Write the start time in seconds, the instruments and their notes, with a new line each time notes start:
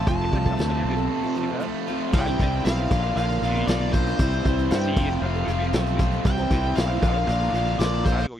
Already playing: overdriven electric guitar F3 A3 F4
0.06 fingered electric bass F1, overdriven electric guitar F2 C3 F3 A3 C4 F4, twelve-string acoustic guitar F3 C4 F4 A4, lead electric guitar A5, kick, closed hi-hat
0.19 twelve-string acoustic guitar C4 F4 A4
0.32 fingered electric bass C2, overdriven electric guitar C3, twelve-string acoustic guitar F3 C4 F4 A4, kick
0.45 twelve-string acoustic guitar C4 F4 A4, kick
0.57 fingered electric bass D2, twelve-string acoustic guitar F3 C4 F4 A4, overdriven electric guitar A3, snare, closed hi-hat
0.83 fingered electric bass B1, overdriven electric guitar C4
0.97 twelve-string acoustic guitar C4 F4 A4
1.09 overdriven electric guitar A3
1.24 twelve-string acoustic guitar C4 F4 A4
1.35 overdriven electric guitar F3, twelve-string acoustic guitar F3 C4 F4 A4
1.47 twelve-string acoustic guitar C4 F4 A4
1.60 twelve-string acoustic guitar F3 C4 F4 A4, overdriven electric guitar A3
1.87 overdriven electric guitar C3 F3 A3 C4 F4, twelve-string acoustic guitar F3 C4 F4 A4
1.91 overdriven electric guitar F2
2.12 fingered electric bass C2, twelve-string acoustic guitar C3 G3 C4 E4 C5, overdriven electric guitar C3 E3 G3 C4 E4, lead electric guitar G5, kick, crash
2.25 twelve-string acoustic guitar C4 E4 C5, closed hi-hat
2.39 fingered electric bass C2, overdriven electric guitar C3 E3 G3 C4 E4, kick, closed hi-hat
2.52 twelve-string acoustic guitar C4 E4 C5
2.65 fingered electric bass B1, twelve-string acoustic guitar C3 G3 C4 E4 C5, overdriven electric guitar C3 E3 G3 C4 E4, lead electric guitar F5, snare, closed hi-hat
2.78 twelve-string acoustic guitar C4 E4 C5
2.90 fingered electric bass A#1, overdriven electric guitar A#2 D3 A#3 D4 F4, twelve-string acoustic guitar F3 A#3, kick, closed hi-hat
3.04 twelve-string acoustic guitar F3 A#3 D4 A#4
3.16 fingered electric bass A#1, overdriven electric guitar A#2 D3 A#3 D4 F4, lead electric guitar F5, closed hi-hat
3.29 twelve-string acoustic guitar F3 A#3 D4 A#4, snare
3.42 fingered electric bass A#1, overdriven electric guitar A#2 D3 A#3 D4 F4, twelve-string acoustic guitar F3 D4 A#4, closed hi-hat
3.55 twelve-string acoustic guitar F3 A#3 D4 A#4
3.67 fingered electric bass B1, overdriven electric guitar A#2 D3 A#3 D4 F4, twelve-string acoustic guitar A#2 D3 F3 A#3 D4 A#4, lead electric guitar D5, snare, closed hi-hat
3.93 overdriven electric guitar A#2 D3 A#3 D4 F4, twelve-string acoustic guitar F3 A#3 D4 A#4, lead electric guitar C5, kick, closed hi-hat
4.07 snare, closed hi-hat
4.18 fingered electric bass C2, overdriven electric guitar C3 E3 G3 C4 E4, twelve-string acoustic guitar C3 G3 C4 E4 C5, kick, closed hi-hat
4.32 twelve-string acoustic guitar C4 C5, closed hi-hat
4.45 fingered electric bass C2, overdriven electric guitar C3 E3 G3 C4 E4, kick, closed hi-hat
4.58 twelve-string acoustic guitar C4 E4 C5, closed hi-hat
4.70 fingered electric bass G2, overdriven electric guitar C3 E3 G3 C4 E4, twelve-string acoustic guitar C3 G3 C4 E4 C5, electric slide guitar G5, snare, closed hi-hat
4.84 twelve-string acoustic guitar C4 E4 C5, closed hi-hat
4.96 fingered electric bass F1, overdriven electric guitar F2 C3 F3 A3 C4 F4, twelve-string acoustic guitar C4 F4 A4, kick, crash
5.11 twelve-string acoustic guitar C4 F4 A4
5.22 fingered electric bass F1, overdriven electric guitar F2 C3 F3 A3 C4 F4, electric slide guitar F5
5.35 twelve-string acoustic guitar C4 F4 A4
5.46 fingered electric bass F1, overdriven electric guitar F2 C3 F3 A3 C4 F4, twelve-string acoustic guitar F3, closed hi-hat
5.50 twelve-string acoustic guitar C4 F4 A4
5.62 twelve-string acoustic guitar C4 F4 A4
5.72 fingered electric bass B1, overdriven electric guitar F2 C3 F3 A3 C4 F4, twelve-string acoustic guitar F3 C4 F4, snare, closed hi-hat
5.77 twelve-string acoustic guitar A4
5.86 closed hi-hat
5.98 overdriven electric guitar F2 C3 F3 A3 C4 F4, twelve-string acoustic guitar F3 C4 F4, kick, closed hi-hat
6.02 twelve-string acoustic guitar A4
6.12 closed hi-hat
6.24 fingered electric bass C2, overdriven electric guitar C3 E3 G3 C4 E4, twelve-string acoustic guitar C3 G3 C4 E4 C5, lead electric guitar G5, kick, closed hi-hat
6.38 twelve-string acoustic guitar C4 E4 C5, closed hi-hat
6.50 fingered electric bass C2, overdriven electric guitar C3 E3 G3 C4 E4, kick, closed hi-hat
6.63 twelve-string acoustic guitar C4 E4 C5
6.76 fingered electric bass B1, twelve-string acoustic guitar C3 G3 C4 E4 C5, overdriven electric guitar C3 E3 G3 C4 E4, lead electric guitar F5, snare, closed hi-hat
6.90 twelve-string acoustic guitar C4 E4 C5
7.02 fingered electric bass A#1, overdriven electric guitar A#2 D3 A#3 D4 F4, twelve-string acoustic guitar F3 A#3 D4, kick, closed hi-hat
7.06 twelve-string acoustic guitar A#4
7.17 twelve-string acoustic guitar F3 A#3 D4 A#4
7.27 fingered electric bass A#1, overdriven electric guitar A#2 D3 A#3 D4 F4, lead electric guitar F5, closed hi-hat
7.42 twelve-string acoustic guitar F3 A#3 D4 A#4, snare
7.53 fingered electric bass A#1, overdriven electric guitar A#2 D3 A#3 D4 F4, twelve-string acoustic guitar F3 A#3 D4, closed hi-hat
7.57 twelve-string acoustic guitar A#4
7.68 twelve-string acoustic guitar F3 A#3 D4 A#4
7.79 fingered electric bass A#1, overdriven electric guitar A#2 D3 A#3 D4 F4, twelve-string acoustic guitar A#2 D3 F3 A#3 D4 A#4, lead electric guitar D5, snare, closed hi-hat
8.05 overdriven electric guitar A#2 D3 A#3 D4 F4, twelve-string acoustic guitar F3 A#3 D4 A#4, lead electric guitar C5, kick, closed hi-hat
8.19 closed hi-hat